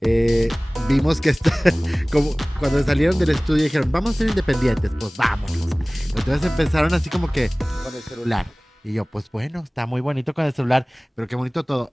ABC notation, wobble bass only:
X:1
M:4/4
L:1/16
Q:"Swing 16ths" 1/4=127
K:C
V:1 name="Wobble bass" clef=bass
E,,,4 z4 D,,2 z2 E,,,2 E,,2- | E,, E,,,4 z3 D,,4 E,,,2 z2 | E,,,4 z4 D,,2 z2 E,,,2 E,,2- | E,, E,,,4 z8 z3 |
E,,,2 z12 z2 |]